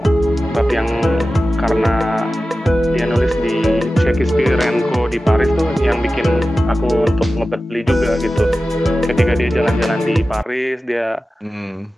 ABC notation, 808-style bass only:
X:1
M:4/4
L:1/16
Q:1/4=92
K:Emix
V:1 name="808-style bass" clef=bass
C,,3 B,,,3 C,,2 A,,,3 G,,, z4 | E,,,3 F,,,2 z E,,, z D,,3 B,,, z4 | C,,3 B,,,3 C,,2 A,,,3 G,,, z4 | E,,,3 E,,,3 E,,,2 D,,3 B,,, z2 G,,,2 |]